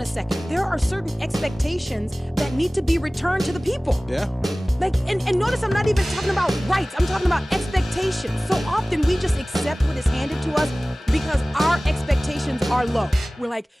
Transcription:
0.04 picked electric bass A1, closed hi-hat
0.30 picked electric bass E2, snare, closed hi-hat
0.56 picked electric bass A1, closed hi-hat
0.82 picked electric bass A1, kick, closed hi-hat
1.08 picked electric bass A1, closed hi-hat
1.34 picked electric bass A1, snare, closed hi-hat
1.60 picked electric bass E1, kick, closed hi-hat
1.86 picked electric bass E1, closed hi-hat
2.11 picked electric bass E1, closed hi-hat
2.37 picked electric bass B1, snare, closed hi-hat
2.63 picked electric bass E1, closed hi-hat
2.88 picked electric bass E1, kick, closed hi-hat
3.14 picked electric bass E1, closed hi-hat
3.39 picked electric bass E1, snare, closed hi-hat
3.66 picked electric bass E1, closed hi-hat
3.91 picked electric bass B1, kick, closed hi-hat
4.17 picked electric bass B1, closed hi-hat
4.42 picked electric bass F#2, snare, closed hi-hat
4.68 picked electric bass B1, kick, closed hi-hat
4.94 picked electric bass B1, kick, closed hi-hat
5.20 picked electric bass B1, closed hi-hat
5.45 picked electric bass B1, snare
5.70 picked electric bass B1, mid tom
5.84 floor tom
5.96 picked electric bass D2, kick, crash
6.21 picked electric bass D2, crash
6.48 picked electric bass B1, snare, crash
6.74 crash
6.99 picked electric bass D2, kick, crash
7.25 picked electric bass D2, kick, crash
7.51 picked electric bass G#1, snare, crash
7.76 picked electric bass A1, kick, crash
8.02 picked electric bass A1, crash
8.27 picked electric bass A1, crash
8.51 picked electric bass A1, snare, crash
8.77 picked electric bass A1, crash
9.03 picked electric bass F#1, kick, crash
9.28 kick, crash
9.54 picked electric bass E2, snare, crash
9.80 picked electric bass C#2, kick, crash
10.06 picked electric bass D2, kick, crash
10.31 picked electric bass D2, crash
10.57 picked electric bass B1, snare, crash
10.83 crash
11.08 picked electric bass D2, kick, crash
11.34 picked electric bass D2, kick, crash
11.60 picked electric bass D2, snare, crash
11.85 picked electric bass D2, kick, crash
12.11 picked electric bass D2, kick, crash
12.35 picked electric bass D2, crash
12.61 picked electric bass D2, snare, crash
12.87 picked electric bass D2, crash
13.13 kick, crash

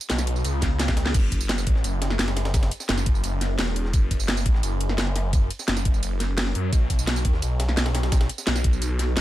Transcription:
0.01 tambourine
0.10 detuned saw bass B1, snare, closed hi-hat, ride, tambourine
0.18 snare, ride, tambourine
0.27 open hi-hat, ride
0.36 tambourine
0.45 detuned saw bass C#2, closed hi-hat, ride, tambourine
0.62 kick, snare, closed hi-hat, ride, tambourine
0.80 snare, closed hi-hat, ride, tambourine
0.88 kick, snare, ride, tambourine
0.97 snare, open hi-hat, ride
1.06 snare
1.14 detuned saw bass F#1, kick, closed hi-hat, crash, ride, tambourine
1.32 kick, closed hi-hat, ride, tambourine
1.41 tambourine
1.49 snare, closed hi-hat, ride, tambourine
1.58 tambourine
1.67 detuned saw bass A1, kick, closed hi-hat, ride
1.75 snare
1.84 detuned saw bass F#1, closed hi-hat, ride, tambourine
2.02 snare, closed hi-hat, ride
2.10 snare
2.19 detuned saw bass F#1, snare, closed hi-hat, ride, tambourine
2.28 snare, ride
2.37 snare, open hi-hat, ride
2.45 snare, ride
2.54 kick, snare, closed hi-hat, ride, tambourine
2.63 snare, ride
2.71 closed hi-hat, ride, tambourine
2.80 snare, tambourine
2.89 detuned saw bass F#1, snare, closed hi-hat, ride, tambourine
2.97 snare, ride, tambourine
3.06 kick, closed hi-hat, ride
3.15 tambourine
3.24 detuned saw bass F#1, closed hi-hat, ride, tambourine
3.41 snare, closed hi-hat, ride, tambourine
3.59 detuned saw bass E1, snare, closed hi-hat, ride, tambourine
3.67 snare
3.76 open hi-hat, ride
3.85 snare
3.93 detuned saw bass F#1, kick, closed hi-hat, ride, tambourine
4.11 kick, closed hi-hat, ride, tambourine
4.20 tambourine
4.28 snare, closed hi-hat, ride, tambourine
4.37 tambourine
4.46 detuned saw bass A1, kick, closed hi-hat, ride
4.55 snare
4.63 detuned saw bass F#1, closed hi-hat, ride, tambourine
4.81 closed hi-hat, ride
4.89 snare
4.98 detuned saw bass F#1, snare, closed hi-hat, ride, tambourine
5.07 snare
5.16 snare, open hi-hat, ride
5.33 kick, closed hi-hat, ride, tambourine
5.50 closed hi-hat, ride, tambourine
5.59 snare, tambourine
5.68 detuned saw bass F#1, snare, closed hi-hat, ride, tambourine
5.77 snare, ride, tambourine
5.85 kick, closed hi-hat, ride
5.94 tambourine
6.03 detuned saw bass F#1, closed hi-hat, ride, tambourine
6.20 snare, closed hi-hat, ride, tambourine
6.38 snare, closed hi-hat, ride, tambourine
6.46 snare
6.55 detuned saw bass F#2, open hi-hat
6.73 detuned saw bass B1, kick, closed hi-hat, ride, tambourine
6.90 kick, closed hi-hat, ride, tambourine
6.99 tambourine
7.07 snare, closed hi-hat, ride, tambourine
7.16 tambourine
7.25 detuned saw bass D#2, kick, closed hi-hat, ride
7.34 snare
7.42 detuned saw bass B1, closed hi-hat, ride, tambourine
7.60 snare, closed hi-hat, ride
7.68 snare
7.77 detuned saw bass B1, snare, closed hi-hat, ride, tambourine
7.86 snare, ride
7.95 snare, open hi-hat, ride
8.03 snare, ride
8.12 kick, snare, closed hi-hat, ride, tambourine
8.21 snare, ride
8.29 closed hi-hat, ride, tambourine
8.38 snare, tambourine
8.47 detuned saw bass B1, snare, closed hi-hat, ride, tambourine
8.56 snare, ride, tambourine
8.64 kick, closed hi-hat, ride
8.73 tambourine
8.82 detuned saw bass B1, closed hi-hat, ride, tambourine
8.99 snare, closed hi-hat, ride, tambourine
9.17 detuned saw bass A1, snare, closed hi-hat, ride, tambourine

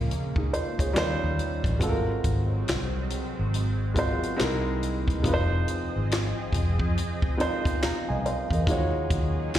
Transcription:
Already playing: analog synth pad C#3 G#3 A#3, grand piano G#3 C4 C#4 F4 A#4
0.11 closed hi-hat
0.36 grand piano D#4 G#4, kick
0.53 grand piano F4 C5, closed hi-hat
0.79 grand piano G#4 C#5, kick, closed hi-hat
0.93 fingered electric bass D#2, analog synth pad D#3 G3 C#4, grand piano G3 C#4 D#4 F4, snare, clap, closed hi-hat
0.98 grand piano C5
1.24 fingered electric bass D#2
1.39 closed hi-hat
1.64 fingered electric bass A1, kick, closed hi-hat
1.79 fingered electric bass G#1, analog synth pad F#3 G#3, grand piano G#3 C4 F4 F#4, kick, closed hi-hat
1.83 analog synth pad C4, grand piano A4
1.89 grand piano A#4
2.24 fingered electric bass G#1, kick, closed hi-hat
2.68 fingered electric bass C2, snare, clap, closed hi-hat
3.10 closed hi-hat
3.39 fingered electric bass G#1
3.54 closed hi-hat
3.94 grand piano G#3 C4 F4 F#4, kick, closed hi-hat
3.99 grand piano C5
4.23 closed hi-hat
4.37 analog synth pad C3 E3 A#3 D#5, grand piano G#3 C4 D#4 E4, snare, closed hi-hat
4.41 fingered electric bass C2, grand piano A#4, clap
4.83 closed hi-hat
5.08 kick, closed hi-hat
5.23 fingered electric bass F1, analog synth pad F3 C4 G#4, grand piano G#3 C4 D#4 F4, kick, closed hi-hat
5.27 grand piano B4
5.34 grand piano C5
5.68 closed hi-hat
5.96 fingered electric bass G#1
6.11 snare, clap, closed hi-hat
6.53 fingered electric bass F1, kick, closed hi-hat
6.79 fingered electric bass F2, kick
6.97 closed hi-hat
7.22 kick
7.37 grand piano G#3 C4 D#4 F4 C5, closed hi-hat
7.65 kick, closed hi-hat
7.82 grand piano F5 A#5, muted fingered electric bass stroke, snare, clap, closed hi-hat
8.09 fingered electric bass C2, grand piano D#5 G#5
8.26 grand piano C5 F5, closed hi-hat
8.50 fingered electric bass E2, grand piano A#4 D#5, kick, closed hi-hat
8.67 fingered electric bass D#2, analog synth pad D#3 F#3 C#4 D#4 G#4, grand piano G#3 D#4 F4 F#4, kick, closed hi-hat
8.71 grand piano C#5
9.10 fingered electric bass D#2, kick, closed hi-hat
9.54 fingered electric bass D#2, closed hi-hat

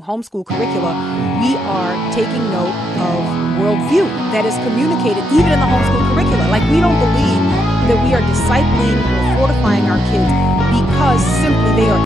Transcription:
0.49 steel-string acoustic guitar F#2 C#3 F#3 A#3 C#4 F#4, overdriven electric guitar F#3 A#3
0.53 overdriven electric guitar C#4 F#4
0.83 overdriven electric guitar F#3 A#3 C#4 F#4
0.98 overdriven electric guitar A#3 C#4 F#4
1.13 overdriven electric guitar F#3 A#3 C#4 F#4
1.43 overdriven electric guitar F#2 C#3 F#3 A#3 C#4
1.47 overdriven electric guitar F#4
1.59 overdriven electric guitar A#3 C#4 F#4
1.71 overdriven electric guitar A2 E3, steel-string acoustic guitar E3 A3 C#4 E4
1.76 overdriven electric guitar A3 C#4 E4
1.89 overdriven electric guitar A3 C#4 E4
2.05 overdriven electric guitar E3 A3 C#4 E4
2.21 overdriven electric guitar A3 C#4 E4
2.32 overdriven electric guitar A2, steel-string acoustic guitar E3 A3 C#4 E4
2.36 overdriven electric guitar E3 A3 C#4 E4
2.51 overdriven electric guitar A3 C#4 E4
2.65 overdriven electric guitar A2 E3 A3
2.81 overdriven electric guitar A3 C#4 E4
2.93 steel-string acoustic guitar E2 B2 E3 G#3 B3 E4
2.97 overdriven electric guitar E3 G#3 B3 E4
3.27 overdriven electric guitar E3 G#3 B3 E4
3.42 overdriven electric guitar G#3 B3 E4
3.57 overdriven electric guitar E3 G#3 B3 E4
3.87 overdriven electric guitar E2 B2 E3 G#3 B3
3.91 overdriven electric guitar E4
4.02 overdriven electric guitar G#3 B3 E4
4.15 overdriven electric guitar B2, steel-string acoustic guitar F#3 B3 D#4 F#4
4.19 overdriven electric guitar D#3 F#3 B3 D#4
4.32 overdriven electric guitar F#3 B3 D#4
4.47 overdriven electric guitar D#3 F#3 B3 D#4
4.63 overdriven electric guitar F#3 B3 D#4
4.76 overdriven electric guitar B2 D#3, steel-string acoustic guitar F#3 B3 D#4 F#4
4.80 overdriven electric guitar F#3 B3 D#4
4.94 overdriven electric guitar F#3 B3 D#4
5.08 overdriven electric guitar B2 F#3 B3
5.23 overdriven electric guitar F#3 B3 D#4
5.38 fingered electric bass F#1, steel-string acoustic guitar F#2 C#3 F#3 A#3 C#4 F#4, overdriven electric guitar F#3, lead electric guitar A#4
5.68 fingered electric bass F#1, steel-string acoustic guitar F#3 A#3 C#4 F#4, overdriven electric guitar A#3, lead electric guitar C#5
5.98 fingered electric bass F#1, steel-string acoustic guitar F#2 C#3 F#3 A#3 C#4 F#4, overdriven electric guitar C#4
6.30 fingered electric bass A#1, steel-string acoustic guitar F#3 A#3 C#4 F#4, overdriven electric guitar F#4, lead electric guitar A#4
6.45 steel-string acoustic guitar F#3 A#3 C#4 F#4
6.60 fingered electric bass A1, overdriven electric guitar A2, steel-string acoustic guitar A2 E3 A3 C#4 E4, lead electric guitar A4
6.76 steel-string acoustic guitar A3 C#4 E4
6.91 overdriven electric guitar E3, steel-string acoustic guitar E3 A3 C#4 E4
7.22 fingered electric bass F#2, steel-string acoustic guitar A2 E3 A3 C#4 E4, overdriven electric guitar C#4
7.36 steel-string acoustic guitar A3 C#4 E4
7.51 fingered electric bass A1, steel-string acoustic guitar E3 A3 C#4 E4, overdriven electric guitar E4, lead electric guitar G#4
7.82 fingered electric bass E1, steel-string acoustic guitar E2 B2 E3 G#3 B3 E4, overdriven electric guitar E3
8.12 fingered electric bass E1, steel-string acoustic guitar E3 G#3 B3 E4, overdriven electric guitar G#3, lead electric guitar A#4
8.42 fingered electric bass E1, steel-string acoustic guitar E2 B2 E3 G#3 B3 E4, overdriven electric guitar B3
8.72 fingered electric bass C#2, steel-string acoustic guitar E3 G#3 B3 E4, overdriven electric guitar E4
8.78 lead electric guitar B4
8.89 steel-string acoustic guitar E3 G#3 B3 E4
9.03 fingered electric bass B1, steel-string acoustic guitar B2 F#3 B3 D#4 F#4, overdriven electric guitar B2
9.19 steel-string acoustic guitar D#4 F#4
9.35 overdriven electric guitar D#3, steel-string acoustic guitar F#3 B3 D#4 F#4
9.65 fingered electric bass G#2, steel-string acoustic guitar B2 F#3 B3 D#4 F#4, overdriven electric guitar B3
9.80 steel-string acoustic guitar B3 D#4 F#4
9.96 fingered electric bass B1, steel-string acoustic guitar F#3 B3 D#4 F#4, overdriven electric guitar F#4
10.25 fingered electric bass F#1, steel-string acoustic guitar F#2 C#3 F#3 A#3 C#4 F#4, overdriven electric guitar F#3
10.56 fingered electric bass F#1, overdriven electric guitar C#3 A#3, steel-string acoustic guitar F#3 A#3 C#4 F#4, lead electric guitar A#4
10.87 fingered electric bass F#1, steel-string acoustic guitar F#2 C#3 F#3 A#3 C#4 F#4, overdriven electric guitar C#4
10.93 lead electric guitar C#5
11.18 fingered electric bass A#1, steel-string acoustic guitar F#3 A#3 C#4 F#4, overdriven electric guitar F#4, lead electric guitar D#5
11.34 steel-string acoustic guitar F#3 A#3 C#4 F#4
11.48 fingered electric bass A1, steel-string acoustic guitar A2 E3 A3 C#4 E4, overdriven electric guitar A2
11.65 steel-string acoustic guitar A3 C#4 E4
11.80 steel-string acoustic guitar E3 A3 C#4 E4, overdriven electric guitar E3, lead electric guitar C#5

